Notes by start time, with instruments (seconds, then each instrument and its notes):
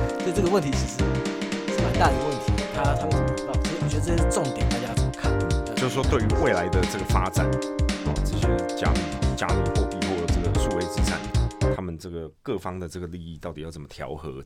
Already playing: grand piano C4 D4 F4 A#4
0.09 closed hi-hat
0.20 snare, closed hi-hat
0.36 analog synth bass A#1, closed hi-hat
0.46 snare, closed hi-hat
0.62 analog synth bass C2, closed hi-hat
0.73 analog synth bass C2, snare, open hi-hat
0.89 closed hi-hat
0.99 analog synth bass C2, grand piano D4 D#4 G4 A#4, kick, snare, closed hi-hat
1.06 grand piano E4
1.15 snare, closed hi-hat
1.25 snare, closed hi-hat
1.41 snare, closed hi-hat
1.52 grand piano E4 A#4, snare, closed hi-hat
1.68 grand piano G4 C5, snare, closed hi-hat
1.78 analog synth bass A#1, grand piano G4 D5, snare, closed hi-hat
1.94 analog synth bass G1, grand piano A#4 E5, snare, closed hi-hat
2.05 analog synth bass F1, grand piano D#4 G4 G#4 C5, kick, closed hi-hat, crash
2.21 closed hi-hat
2.31 closed hi-hat, tambourine
2.48 analog synth bass G#1, kick, snare, closed hi-hat
2.58 grand piano G#4 D5, snare, closed hi-hat, tambourine
2.74 analog synth bass A#1, grand piano A#4 D#5, closed hi-hat
2.85 analog synth bass A#1, grand piano C5 F5, kick, closed hi-hat, tambourine
3.01 grand piano D#5 G#5, closed hi-hat
3.11 analog synth bass C2, grand piano D4 D#4 G4 C5, kick, closed hi-hat, tambourine
3.28 closed hi-hat
3.38 closed hi-hat, tambourine
3.54 kick, closed hi-hat
3.65 snare, closed hi-hat, tambourine
3.80 analog synth bass D2, closed hi-hat
3.91 analog synth bass G1, closed hi-hat, tambourine
4.07 analog synth bass G#1, closed hi-hat
4.17 analog synth bass A#1, grand piano D4 F4 A#4 C5, kick, closed hi-hat
4.34 closed hi-hat
4.44 closed hi-hat, tambourine
4.60 analog synth bass A#1, kick, snare, closed hi-hat
4.71 snare, closed hi-hat, tambourine
4.87 analog synth bass C2, closed hi-hat
4.97 analog synth bass C2, kick, closed hi-hat, tambourine
5.14 closed hi-hat
5.23 analog synth bass G1, grand piano D4 F4 G4 A#4, kick, closed hi-hat, tambourine
5.40 closed hi-hat
5.51 kick, closed hi-hat, tambourine
5.67 closed hi-hat
5.77 snare, closed hi-hat, tambourine
5.93 closed hi-hat
6.03 analog synth bass F1, kick, closed hi-hat, tambourine
6.20 analog synth bass G1, closed hi-hat
6.29 analog synth bass F1, grand piano D#4 G4 G#4 C5, kick, closed hi-hat
6.46 closed hi-hat
6.57 closed hi-hat, tambourine
6.73 analog synth bass G#1, kick, snare, closed hi-hat
6.83 snare, closed hi-hat, tambourine
6.99 analog synth bass A#1, closed hi-hat
7.10 analog synth bass A#1, kick, closed hi-hat, tambourine
7.26 closed hi-hat
7.36 analog synth bass C2, grand piano D4 D#4 G4 C5, kick, closed hi-hat, tambourine
7.53 closed hi-hat
7.62 closed hi-hat, tambourine
7.79 kick, closed hi-hat
7.89 snare, closed hi-hat, tambourine
8.06 analog synth bass D2, closed hi-hat
8.16 analog synth bass G1, closed hi-hat, tambourine
8.33 analog synth bass G#1, closed hi-hat
8.42 analog synth bass A#1, grand piano D4 F4 A#4 C5, kick, closed hi-hat
8.59 closed hi-hat
8.69 closed hi-hat, tambourine
8.85 analog synth bass A#1, kick, snare, closed hi-hat
8.95 snare, closed hi-hat, tambourine
9.12 analog synth bass C2, closed hi-hat
9.22 analog synth bass C2, kick, open hi-hat, tambourine
9.39 closed hi-hat
9.48 analog synth bass G1, grand piano D4 F4 G4 A#4, kick, closed hi-hat, tambourine
9.66 closed hi-hat
9.75 kick, closed hi-hat, tambourine
9.92 closed hi-hat
10.02 snare, closed hi-hat, tambourine
10.18 closed hi-hat
10.28 analog synth bass F1, kick, snare, closed hi-hat, tambourine
10.44 analog synth bass G1, closed hi-hat
10.55 analog synth bass F1, grand piano D#4 G4 G#4 C5, kick, closed hi-hat
10.71 closed hi-hat
10.81 closed hi-hat, tambourine
10.97 analog synth bass G#1, kick, snare, closed hi-hat
11.07 snare, closed hi-hat, tambourine
11.24 analog synth bass A#1, closed hi-hat
11.34 analog synth bass A#1, kick, closed hi-hat, tambourine
11.51 closed hi-hat
11.61 analog synth bass C2, grand piano D4 D#4 G4 C5, kick, closed hi-hat, tambourine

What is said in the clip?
所以这个问题其实。是蛮大的一个问题，它它会怎么 evolve？、这些我觉得这些重点，大家要怎么看呢、就是说对于未来的这个发展，哦，这些加密货加密货币或者这个数位资产，他们这个各方的这个利益到底要怎么调和？